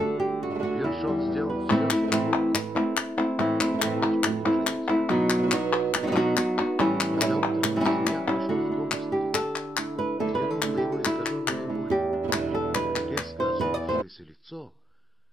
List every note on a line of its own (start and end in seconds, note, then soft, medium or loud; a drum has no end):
0.00 0.42 D3 medium
0.00 0.85 D3 medium
0.00 0.42 A3 medium
0.00 0.42 D4 medium
0.00 0.41 F#4 medium
0.00 0.19 A4 loud
0.20 0.42 G4 medium
0.42 0.49 A3 soft
0.42 0.50 D4 soft
0.42 0.50 F#4 soft
0.42 0.62 F#4 medium
0.50 0.53 D3 soft
0.50 0.54 A3 soft
0.50 0.54 D4 soft
0.50 0.54 F#4 soft
0.55 0.58 D3 soft
0.55 0.58 A3 soft
0.55 0.59 D4 medium
0.55 0.59 F#4 medium
0.59 0.62 D3 medium
0.59 0.63 A3 medium
0.59 0.63 D4 medium
0.59 0.63 F#4 medium
0.59 0.85 F#4 medium
0.64 0.84 D3 medium
0.64 0.84 A3 medium
0.64 0.85 D4 medium
0.64 0.84 F#4 medium
0.84 1.70 E2 medium
0.84 1.48 E4 medium
0.84 muted nylon-string guitar stroke soft
1.07 1.68 G3 soft
1.27 1.69 E3 soft
1.27 1.69 G3 soft
1.27 1.70 B3 soft
1.27 1.70 F#4 soft
1.50 1.68 B4 soft
1.70 1.91 A2 medium
1.70 1.91 E3 medium
1.70 1.91 A3 medium
1.70 1.91 C4 medium
1.70 1.90 E4 medium
1.70 muted nylon-string guitar stroke medium
1.90 2.11 A3 soft
1.90 2.11 C4 medium
1.90 2.12 E4 medium
1.90 clap medium
2.02 2.06 E3 soft
2.02 2.06 A3 medium
2.02 2.07 C4 soft
2.02 2.07 E4 medium
2.07 2.11 E3 medium
2.07 2.11 A3 medium
2.07 2.11 C4 medium
2.07 2.11 E4 medium
2.11 2.32 A2 medium
2.11 2.53 E3 medium
2.11 2.33 E3 medium
2.11 2.53 A3 medium
2.11 2.33 A3 medium
2.11 2.33 C4 medium
2.11 2.54 C4 medium
2.11 2.32 E4 medium
2.11 2.54 E4 medium
2.11 clap medium
2.33 2.54 A3 soft
2.33 2.54 C4 soft
2.33 2.54 E4 soft
2.33 clap medium
2.54 2.75 A2 medium
2.54 2.75 E3 medium
2.54 2.75 A3 medium
2.54 2.75 C4 medium
2.54 2.74 E4 medium
2.54 muted nylon-string guitar stroke medium
2.54 clap medium
2.75 3.18 A3 soft
2.75 2.96 A3 soft
2.75 3.17 C4 medium
2.75 2.96 C4 soft
2.75 3.16 E4 medium
2.75 2.96 E4 soft
2.97 muted nylon-string guitar stroke medium
2.97 clap medium
3.17 3.38 A3 soft
3.17 3.39 C4 soft
3.17 3.38 E4 medium
3.39 3.60 A2 medium
3.39 3.60 E3 medium
3.39 3.60 A3 medium
3.39 3.60 C4 medium
3.39 3.59 E4 medium
3.39 muted nylon-string guitar stroke medium
3.60 3.81 A3 soft
3.60 3.81 C4 medium
3.60 3.81 E4 medium
3.60 clap medium
3.73 3.76 E3 soft
3.73 3.77 A3 medium
3.73 3.77 C4 medium
3.73 3.78 E4 medium
3.78 3.81 E3 medium
3.78 4.23 E3 medium
3.78 3.82 A3 medium
3.78 3.82 C4 medium
3.78 3.82 E4 medium
3.82 4.03 A2 medium
3.82 4.03 E3 medium
3.82 4.23 A3 medium
3.82 4.03 A3 medium
3.82 4.23 C4 medium
3.82 4.03 C4 medium
3.82 4.23 E4 medium
3.82 4.02 E4 medium
3.82 clap medium
4.03 4.25 A3 soft
4.03 4.24 C4 soft
4.03 4.24 E4 medium
4.03 clap soft
4.24 4.45 A2 medium
4.24 4.45 E3 medium
4.24 4.45 A3 medium
4.24 4.46 C4 medium
4.24 4.45 E4 medium
4.24 muted nylon-string guitar stroke medium
4.24 clap medium
4.46 4.88 A3 soft
4.46 4.67 A3 soft
4.46 4.88 C4 medium
4.46 4.67 C4 soft
4.46 4.87 E4 medium
4.46 4.66 E4 soft
4.67 muted nylon-string guitar stroke medium
4.67 clap medium
4.89 5.10 A3 soft
4.89 5.10 C4 medium
4.89 5.09 E4 medium
5.10 5.51 B2 medium
5.10 5.51 F#3 medium
5.10 5.52 B3 medium
5.10 5.52 D#4 medium
5.10 5.51 F#4 medium
5.10 muted nylon-string guitar stroke medium
5.30 clap medium
5.38 5.41 F#3 soft
5.38 5.42 B3 soft
5.38 5.42 D#4 medium
5.38 5.42 F#4 medium
5.42 5.45 F#3 medium
5.42 5.46 B3 medium
5.42 5.47 D#4 medium
5.42 5.47 F#4 medium
5.47 5.51 F#3 medium
5.47 5.51 B3 medium
5.47 5.51 D#4 medium
5.47 5.51 F#4 medium
5.51 5.92 B2 medium
5.51 5.93 F#3 medium
5.51 5.93 B3 medium
5.51 5.95 B3 soft
5.51 5.93 D#4 medium
5.51 5.94 D#4 soft
5.51 5.94 F#4 medium
5.51 clap medium
5.73 clap medium
5.93 6.35 B2 medium
5.93 6.35 F#3 medium
5.93 6.36 B3 medium
5.93 6.36 D#4 medium
5.93 6.36 F#4 medium
5.93 muted nylon-string guitar stroke medium
5.93 clap medium
6.03 6.06 F#3 medium
6.03 6.06 B3 medium
6.03 6.07 D#4 medium
6.03 6.07 F#4 medium
6.07 6.11 F#3 medium
6.07 6.11 B3 medium
6.07 6.11 D#4 medium
6.07 6.12 F#4 medium
6.12 6.15 F#3 medium
6.12 6.15 B3 medium
6.12 6.16 D#4 medium
6.12 6.16 F#4 medium
6.16 6.36 B2 medium
6.16 6.35 F#3 medium
6.16 6.36 B3 medium
6.16 6.37 D#4 medium
6.16 6.37 F#4 medium
6.36 6.57 F#3 medium
6.36 6.57 B3 medium
6.36 6.58 D#4 medium
6.36 6.58 F#4 medium
6.36 muted nylon-string guitar stroke medium
6.36 clap medium
6.57 6.79 B3 soft
6.57 6.80 B3 soft
6.57 6.79 D#4 soft
6.57 6.78 F#4 soft
6.57 6.79 F#4 medium
6.79 7.21 A2 medium
6.79 7.21 E3 medium
6.79 7.21 G3 medium
6.79 7.21 C#4 medium
6.79 7.21 E4 medium
6.79 muted nylon-string guitar stroke medium
7.00 clap medium
7.12 7.16 E3 soft
7.12 7.16 G3 medium
7.12 7.17 C#4 medium
7.12 7.17 E4 medium
7.17 7.21 E3 medium
7.17 7.21 G3 medium
7.17 7.21 C#4 medium
7.17 7.22 E4 medium
7.21 7.63 A2 medium
7.21 7.63 E3 medium
7.21 7.63 G3 medium
7.21 7.64 G3 soft
7.21 7.64 C#4 medium
7.21 7.64 C#4 soft
7.21 7.64 E4 medium
7.21 clap medium
7.64 8.05 A2 medium
7.64 8.05 E3 medium
7.64 8.05 G3 medium
7.64 8.06 C#4 medium
7.64 8.06 E4 medium
7.64 muted nylon-string guitar stroke medium
7.64 clap medium
7.76 7.79 E3 medium
7.76 7.80 G3 medium
7.76 7.80 C#4 medium
7.76 7.80 E4 medium
7.80 7.84 E3 medium
7.80 7.84 G3 medium
7.80 7.85 C#4 medium
7.80 7.85 E4 medium
7.85 8.06 A2 medium
7.85 8.05 E3 medium
7.85 8.06 G3 medium
7.85 8.06 C#4 medium
7.85 8.06 E4 loud
8.06 8.27 E3 medium
8.06 8.27 G3 medium
8.06 8.27 C#4 medium
8.06 8.27 E4 medium
8.06 muted nylon-string guitar stroke medium
8.06 clap medium
8.28 8.49 G3 soft
8.28 8.49 C#4 medium
8.28 8.49 C#4 soft
8.28 8.48 E4 soft
8.28 8.48 E4 medium
8.48 8.69 D3 medium
8.48 10.19 D3 medium
8.48 8.70 A3 medium
8.48 8.69 D4 medium
8.48 8.68 E4 medium
8.48 9.12 F#4 medium
8.69 8.91 A3 soft
8.69 8.91 D4 soft
8.69 8.93 D4 soft
8.69 8.90 E4 soft
8.91 9.32 A3 soft
8.91 9.33 D4 soft
8.91 10.45 D4 soft
8.91 9.33 E4 soft
8.91 clap medium
9.12 9.77 G4 medium
9.33 9.98 A4 medium
9.33 muted nylon-string guitar stroke soft
9.33 clap medium
9.56 clap medium
9.76 9.97 D3 soft
9.76 9.98 A3 soft
9.76 9.97 D4 soft
9.76 9.97 E4 soft
9.76 clap medium
9.98 10.19 A3 soft
9.98 10.19 D4 soft
9.98 10.19 E4 soft
9.98 10.20 B4 medium
10.19 10.40 D3 medium
10.19 11.68 D3 medium
10.19 10.40 A3 medium
10.19 10.41 D4 medium
10.19 10.39 E4 medium
10.19 10.34 A4 medium
10.35 10.51 B4 medium
10.41 10.62 A3 soft
10.41 10.62 D4 soft
10.41 10.61 E4 soft
10.41 10.77 E4 soft
10.51 11.06 A4 medium
10.62 11.04 A3 soft
10.62 11.04 D4 soft
10.62 11.04 E4 soft
10.62 clap medium
10.77 10.92 G4 medium
10.92 11.48 F#4 medium
11.05 11.91 E4 medium
11.05 muted nylon-string guitar stroke soft
11.05 clap medium
11.26 clap medium
11.47 11.69 C3 medium
11.47 11.68 D3 soft
11.47 11.68 A3 soft
11.47 11.68 D4 soft
11.47 11.67 E4 soft
11.47 clap medium
11.68 11.91 D3 medium
11.68 11.90 A3 soft
11.68 11.90 D4 soft
11.68 11.89 E4 soft
11.90 13.59 E2 medium
11.90 12.98 G4 medium
11.90 muted nylon-string guitar stroke medium
12.13 12.34 D4 soft
12.23 12.27 B2 soft
12.23 12.27 D3 soft
12.23 12.27 G3 soft
12.23 12.27 B3 soft
12.23 12.28 E4 soft
12.28 12.31 B2 medium
12.28 12.32 D3 medium
12.28 12.32 G3 medium
12.28 12.32 B3 medium
12.28 12.32 E4 medium
12.32 12.73 E2 medium
12.32 12.74 B2 medium
12.32 12.74 D3 medium
12.32 12.75 G3 medium
12.32 12.75 B3 medium
12.32 13.63 D4 soft
12.32 12.75 E4 medium
12.32 clap medium
12.54 12.75 A4 medium
12.75 12.96 E2 medium
12.75 12.96 B2 medium
12.75 12.96 D3 medium
12.75 12.96 G3 medium
12.75 12.95 B3 medium
12.75 12.94 E4 medium
12.75 13.39 B4 medium
12.75 clap medium
12.96 13.16 D3 soft
12.96 13.16 G3 soft
12.96 13.16 B3 soft
12.96 13.17 E4 soft
12.96 clap medium
13.17 muted nylon-string guitar stroke medium
13.17 clap medium
13.38 13.60 D3 soft
13.38 13.60 G3 soft
13.38 13.60 B3 soft
13.38 13.59 E4 soft
13.38 13.60 C5 medium
13.60 14.03 E2 medium
13.60 13.74 B4 loud
13.60 muted nylon-string guitar stroke medium
13.74 13.88 D5 medium
13.89 13.92 B2 soft
13.89 13.93 D3 soft
13.89 13.93 G3 soft
13.89 13.93 B3 medium
13.89 13.93 E4 soft
13.89 14.03 C5 medium
13.93 13.97 B2 soft
13.93 13.97 D3 medium
13.93 13.97 G3 medium
13.93 13.97 B3 medium
13.93 13.98 E4 medium
13.98 14.01 B2 medium
13.98 14.02 D3 medium
13.98 14.02 G3 medium
13.98 14.02 B3 medium
13.98 14.02 E4 medium